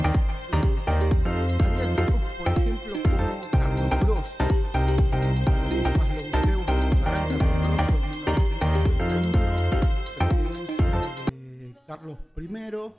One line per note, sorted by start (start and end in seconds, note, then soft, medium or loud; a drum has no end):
0.00 11.26 C5 medium
0.00 11.26 C6 medium
0.04 0.11 D#2 medium
0.04 0.13 D#3 medium
0.04 0.13 D#4 medium
0.04 0.13 A#4 medium
0.04 0.13 D5 medium
0.04 0.13 G5 medium
0.04 closed hi-hat medium
0.14 kick loud
0.14 closed hi-hat soft
0.53 0.60 D#2 medium
0.53 0.62 D#3 medium
0.53 0.62 D#4 medium
0.53 0.59 G4 medium
0.53 0.62 A#4 medium
0.53 0.62 D5 medium
0.53 0.62 A#5 loud
0.53 closed hi-hat medium
0.63 0.72 G4 medium
0.63 kick loud
0.63 closed hi-hat medium
0.87 1.22 D#2 loud
0.87 1.05 D#3 medium
0.87 1.05 D#4 medium
0.87 1.05 A#4 medium
0.87 1.05 D5 medium
0.87 1.05 G5 medium
1.01 1.41 G4 medium
1.01 closed hi-hat medium
1.11 kick loud
1.11 closed hi-hat soft
1.25 1.58 F2 medium
1.25 1.41 F3 medium
1.25 1.41 D#4 medium
1.25 1.41 A4 medium
1.25 1.41 C5 medium
1.25 1.41 F5 medium
1.49 closed hi-hat medium
1.60 1.95 F2 medium
1.60 1.94 F3 medium
1.60 1.94 D#4 medium
1.60 1.94 A4 medium
1.60 1.94 C5 medium
1.60 1.94 F5 medium
1.60 kick loud
1.60 closed hi-hat soft
1.98 2.05 F2 medium
1.98 2.07 F3 medium
1.98 2.07 D#4 medium
1.98 2.11 G4 medium
1.98 2.07 A4 medium
1.98 2.07 C5 medium
1.98 2.07 F5 medium
1.98 closed hi-hat medium
2.08 kick loud
2.08 closed hi-hat soft
2.46 2.53 F2 medium
2.46 2.55 F3 medium
2.46 2.55 D#4 medium
2.46 2.55 A4 medium
2.46 2.55 C5 medium
2.46 2.55 G5 loud
2.46 closed hi-hat medium
2.56 2.73 F4 medium
2.56 kick loud
2.56 closed hi-hat soft
2.95 3.01 D#4 medium
2.95 closed hi-hat medium
3.05 3.16 F2 medium
3.05 3.15 F3 medium
3.05 3.15 D#4 medium
3.05 3.14 D#4 medium
3.05 3.15 A4 medium
3.05 3.15 C5 medium
3.05 3.15 F5 medium
3.05 kick loud
3.05 closed hi-hat soft
3.19 3.26 F2 medium
3.19 3.28 F3 medium
3.19 3.28 D#4 medium
3.19 3.28 A4 medium
3.19 3.28 C5 medium
3.19 3.28 A5 medium
3.43 closed hi-hat medium
3.53 3.88 C2 medium
3.53 3.88 C3 medium
3.53 3.88 D#4 medium
3.53 3.88 A#4 medium
3.53 3.88 C5 medium
3.53 3.88 G5 medium
3.53 kick loud
3.53 closed hi-hat soft
3.77 open hi-hat loud
3.91 3.98 C2 medium
3.91 4.00 C3 medium
3.91 4.00 D#4 medium
3.91 4.00 A#4 medium
3.91 4.00 C5 medium
3.91 4.00 G5 loud
3.91 closed hi-hat medium
4.01 kick loud
4.01 closed hi-hat soft
4.26 open hi-hat medium
4.40 4.47 C2 medium
4.40 4.49 C3 medium
4.40 4.49 D#4 medium
4.40 4.46 G4 medium
4.40 4.49 A#4 medium
4.40 4.49 C5 medium
4.40 4.49 A5 loud
4.40 closed hi-hat medium
4.50 4.59 G4 medium
4.50 kick loud
4.50 closed hi-hat medium
4.74 5.09 C2 medium
4.74 4.92 C3 medium
4.74 4.92 D#4 medium
4.74 4.92 A#4 medium
4.74 4.92 C5 medium
4.74 4.92 G5 medium
4.74 open hi-hat medium
4.88 5.37 G4 medium
4.88 closed hi-hat medium
4.98 kick loud
4.98 closed hi-hat soft
5.12 5.45 C2 medium
5.12 5.28 C3 medium
5.12 5.28 D#4 medium
5.12 5.28 A#4 medium
5.12 5.28 C5 medium
5.12 5.28 G5 medium
5.23 open hi-hat loud
5.37 closed hi-hat medium
5.47 5.82 C2 medium
5.47 5.82 C3 medium
5.47 5.82 D#4 medium
5.47 5.82 A#4 medium
5.47 5.82 C5 medium
5.47 5.82 G5 medium
5.47 kick loud
5.47 closed hi-hat soft
5.71 5.87 F4 medium
5.71 open hi-hat medium
5.85 5.92 C2 medium
5.85 5.94 C3 medium
5.85 5.94 D#4 medium
5.85 5.94 A#4 medium
5.85 5.94 C5 medium
5.85 5.94 G5 loud
5.85 closed hi-hat medium
5.95 kick loud
5.95 closed hi-hat medium
6.19 open hi-hat loud
6.33 6.40 C2 medium
6.33 6.42 C3 medium
6.33 6.47 D#4 medium
6.33 6.42 D#4 medium
6.33 6.42 A#4 medium
6.33 6.42 C5 medium
6.33 6.42 A5 loud
6.33 closed hi-hat medium
6.44 kick loud
6.44 closed hi-hat medium
6.68 7.03 C2 medium
6.68 6.86 C3 medium
6.68 6.86 D#4 medium
6.68 6.86 A#4 medium
6.68 6.86 C5 medium
6.68 6.86 G5 medium
6.68 open hi-hat medium
6.82 closed hi-hat medium
6.92 kick loud
6.92 closed hi-hat soft
7.06 7.38 D#2 medium
7.06 7.22 D#3 medium
7.06 7.22 D#4 medium
7.06 7.22 A#4 medium
7.06 7.22 D5 medium
7.06 7.22 G5 medium
7.16 open hi-hat medium
7.30 7.78 C4 medium
7.30 closed hi-hat medium
7.40 7.76 D#2 loud
7.40 7.75 D#3 medium
7.40 7.75 D#4 medium
7.40 7.75 A#4 medium
7.40 7.75 D5 medium
7.40 7.75 G5 medium
7.40 kick loud
7.40 closed hi-hat medium
7.65 open hi-hat medium
7.78 7.85 D#2 medium
7.78 7.88 D#3 medium
7.78 7.88 D#4 medium
7.78 7.88 A#4 medium
7.78 7.88 D5 medium
7.78 7.88 G5 loud
7.78 closed hi-hat medium
7.89 kick loud
7.89 closed hi-hat medium
8.13 open hi-hat loud
8.27 8.34 D#2 medium
8.27 8.36 D#3 medium
8.27 8.36 D#4 medium
8.27 8.33 G4 medium
8.27 8.36 A#4 medium
8.27 8.36 D5 medium
8.27 8.36 A#5 loud
8.27 closed hi-hat medium
8.37 8.46 G4 medium
8.37 kick loud
8.37 closed hi-hat medium
8.61 8.97 D#2 medium
8.61 8.79 D#3 medium
8.61 8.79 D#4 medium
8.61 8.79 A#4 medium
8.61 8.79 D5 medium
8.61 8.79 G5 medium
8.61 open hi-hat medium
8.75 9.15 G4 medium
8.75 closed hi-hat medium
8.85 kick loud
8.85 closed hi-hat medium
8.99 9.32 F2 medium
8.99 9.15 F3 medium
8.99 9.15 D#4 medium
8.99 9.15 A4 medium
8.99 9.15 C5 medium
8.99 9.15 F5 medium
9.10 open hi-hat medium
9.24 closed hi-hat medium
9.34 9.69 F2 medium
9.34 9.69 F3 medium
9.34 9.69 D#4 medium
9.34 9.69 A4 medium
9.34 9.69 C5 medium
9.34 9.69 F5 medium
9.34 kick loud
9.34 closed hi-hat medium
9.58 open hi-hat medium
9.72 9.79 F2 medium
9.72 9.81 F3 medium
9.72 9.81 D#4 medium
9.72 9.85 G4 medium
9.72 9.81 A4 medium
9.72 9.81 C5 medium
9.72 9.81 F5 loud
9.72 kick medium
9.72 closed hi-hat medium
9.82 kick loud
9.82 closed hi-hat medium
10.06 open hi-hat medium
10.20 10.27 F2 medium
10.20 10.29 F3 medium
10.20 10.29 D#4 medium
10.20 10.29 A4 medium
10.20 10.29 C5 medium
10.20 10.29 G5 loud
10.20 closed hi-hat medium
10.31 10.47 F4 medium
10.31 kick loud
10.31 closed hi-hat medium
10.55 open hi-hat loud
10.69 10.75 D#4 medium
10.69 closed hi-hat medium
10.79 10.90 F2 medium
10.79 10.90 F3 medium
10.79 10.88 D#4 medium
10.79 10.90 D#4 medium
10.79 10.90 A4 medium
10.79 10.90 C5 medium
10.79 10.90 F5 medium
10.79 kick loud
10.79 closed hi-hat medium
10.93 11.00 F2 loud
10.93 11.02 F3 medium
10.93 11.02 D#4 medium
10.93 11.02 A4 medium
10.93 11.02 C5 medium
10.93 11.02 A5 medium
11.03 open hi-hat loud
11.17 closed hi-hat medium